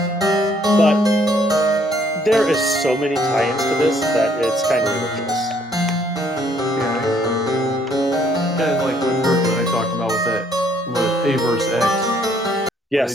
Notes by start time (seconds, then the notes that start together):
0.21 G3 D#5
0.64 G#3 C#5
1.05 C5
1.27 C#5
1.50 D#3 D#5
1.92 F5
2.32 C#3 C#5
2.54 D#5
2.75 F5
3.16 C3 F#5
3.38 A#2
3.58 C3 F5
3.80 C#3
4.02 D#3 D#5
4.43 C#5
4.64 D#5
4.86 A#2 F5
5.29 F#5
5.72 F3 F5
6.16 D#3
6.37 C#3
6.58 C3
6.80 A#2
7.03 A2
7.24 A#2
7.47 C3
7.91 C#3
8.12 D#3
8.35 F3
8.58 D#3
8.79 C#3
9.01 C3
9.24 F3 A#4
9.44 C5
9.66 C#5
10.09 D#5
10.52 C#5
10.95 E3 C5
11.38 A#4
11.60 C5
11.81 G3 D5
12.02 A#3
12.23 A3 E5
12.45 G3